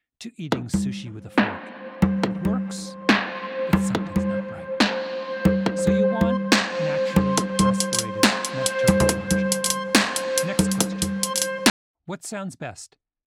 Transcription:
0.52 11.70 C5 medium
0.52 kick loud
0.74 high conga medium
1.38 snare loud
2.02 high conga medium
2.23 kick loud
2.45 high conga medium
3.09 snare loud
3.73 high conga loud
3.95 kick loud
4.16 high conga medium
4.80 snare loud
5.45 high conga medium
5.66 kick loud
5.87 high conga medium
6.21 high conga medium
6.52 snare loud
7.16 high conga loud
7.37 kick loud
7.37 closed hi-hat medium
7.59 closed hi-hat soft
7.59 high conga medium
7.80 closed hi-hat medium
7.93 closed hi-hat soft
7.95 closed hi-hat medium
7.99 closed hi-hat medium
8.23 snare loud
8.23 closed hi-hat medium
8.45 closed hi-hat soft
8.66 closed hi-hat medium
8.88 closed hi-hat soft
8.88 high conga loud
9.00 closed hi-hat soft
9.00 low conga medium
9.09 kick loud
9.09 closed hi-hat medium
9.31 closed hi-hat soft
9.31 high conga medium
9.52 closed hi-hat medium
9.64 closed hi-hat soft
9.66 closed hi-hat medium
9.70 closed hi-hat medium
9.95 snare loud
9.95 closed hi-hat medium
10.16 closed hi-hat soft
10.38 closed hi-hat medium
10.59 closed hi-hat soft
10.59 high conga medium
10.71 closed hi-hat soft
10.80 kick loud
10.80 closed hi-hat medium
11.02 closed hi-hat soft
11.02 high conga medium
11.23 closed hi-hat medium
11.36 closed hi-hat soft
11.38 closed hi-hat medium
11.42 closed hi-hat medium
11.66 snare loud
11.66 closed hi-hat medium

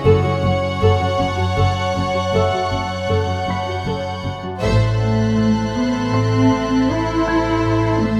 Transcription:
0.00 2.06 C#4 medium
0.05 0.13 F#1 medium
0.05 0.80 F#2 medium
0.05 0.13 F#2 medium
0.05 0.24 A4 medium
0.05 4.42 C#5 medium
0.05 4.58 C#5 soft
0.05 4.38 F#5 medium
0.05 4.62 F#5 soft
0.05 4.61 A5 soft
0.05 4.20 C#6 soft
0.25 0.33 F#2 soft
0.25 0.32 F#4 soft
0.43 0.51 F#1 soft
0.43 0.52 F#2 soft
0.43 2.70 F#3 soft
0.43 0.51 C#4 soft
0.81 0.89 F#1 medium
0.81 1.17 F#2 soft
0.81 0.89 F#2 medium
0.81 1.00 A4 medium
0.81 3.35 F#6 soft
1.00 1.08 F#2 soft
1.00 1.08 F#4 soft
1.18 1.28 F#1 soft
1.18 1.55 F#2 medium
1.18 1.27 F#2 soft
1.18 1.27 C#4 soft
1.36 1.46 F#2 soft
1.36 1.44 F#4 soft
1.56 1.65 F#1 soft
1.56 1.94 F#2 soft
1.56 1.65 F#2 medium
1.56 1.75 A4 soft
1.95 2.03 F#1 soft
1.95 2.03 F#2 soft
1.95 2.32 F#2 soft
1.95 2.03 C#4 soft
2.14 2.22 F#2 soft
2.14 2.21 F#4 soft
2.33 2.41 F#1 soft
2.33 3.08 F#2 soft
2.33 2.41 F#2 soft
2.33 2.51 A4 soft
2.33 4.58 E5 soft
2.33 4.59 E6 soft
2.51 2.59 F#2 soft
2.51 2.61 F#4 soft
2.71 2.79 F#1 soft
2.71 2.79 F#2 soft
2.71 4.64 F#3 soft
2.71 2.80 C#4 soft
3.09 3.17 F#1 soft
3.09 3.17 F#2 soft
3.09 3.46 F#2 soft
3.09 3.27 A4 soft
3.27 3.35 F#2 soft
3.27 3.36 F#4 soft
3.35 4.19 G6 soft
3.46 3.55 F#1 soft
3.46 3.54 F#2 soft
3.46 3.84 F#2 soft
3.46 3.55 C#4 soft
3.46 4.59 B5 soft
3.46 4.59 B6 soft
3.65 3.73 F#2 soft
3.65 3.74 F#4 soft
3.84 3.93 F#1 soft
3.84 3.92 F#2 soft
3.84 4.22 F#2 soft
3.84 4.04 A4 soft
4.23 4.31 F#1 soft
4.23 4.30 F#2 soft
4.23 4.65 F#2 soft
4.23 4.31 C#4 soft
4.41 4.49 F#2 soft
4.41 4.50 F#4 soft
4.61 8.19 A1 medium
4.61 5.36 A2 medium
4.61 8.19 A4 soft
4.61 8.19 C5 medium
4.61 8.19 E5 medium
4.61 8.19 A5 medium
4.61 8.19 C6 medium
4.61 8.19 C6 soft
4.61 8.00 F#6 soft
4.98 5.71 A3 soft
4.98 7.26 A3 soft
5.37 5.74 A2 soft
5.74 6.11 A2 medium
5.74 6.13 B3 medium
6.12 6.50 A2 soft
6.12 6.89 C4 medium
6.12 8.19 C6 soft
6.12 8.19 C7 soft
6.51 6.88 A2 soft
6.88 7.64 A2 medium
6.88 8.03 E4 medium
7.27 8.19 A3 soft
7.27 8.19 G#6 soft
7.65 8.01 A2 soft
8.02 8.19 A2 medium
8.02 8.19 A3 medium

